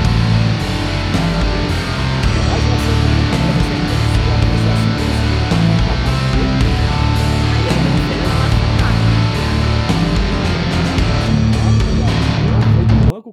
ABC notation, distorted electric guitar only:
X:1
M:4/4
L:1/8
Q:1/4=110
K:G
V:1 name="Distorted electric guitar" clef=bass
[D,,A,,D,] [D,,A,,D,] [D,,A,,D,] [D,,A,,D,] [G,,D,G,] [G,,D,G,] [=F,,C,=F,] [F,,C,F,] | [D,,A,,D,] [D,,A,,D,] [D,,A,,D,] [D,,A,,D,] [D,,A,,D,] [D,,A,,D,] [D,,A,,D,] [D,,A,,D,] | [D,,A,,D,] [D,,A,,D,] [D,,A,,D,] [D,,A,,D,] [A,,E,A,] [A,,E,A,] [C,G,C] [C,G,C] | [D,,A,,D,] [D,,A,,D,] [D,,A,,D,] [D,,A,,D,] [D,,A,,D,] [D,,A,,D,] [D,,A,,D,] [D,,A,,D,] |
[D,,A,,D,] [D,,A,,D,] [D,,A,,D,] [D,,A,,D,] [G,,D,G,] [G,,D,G,] [=F,,C,=F,] [F,,C,F,] | [D,,A,,D,] [D,,A,,] [D,,A,,] [D,,A,,] [D,,A,,D,] [D,,A,,] [D,,A,,] [D,,A,,] |]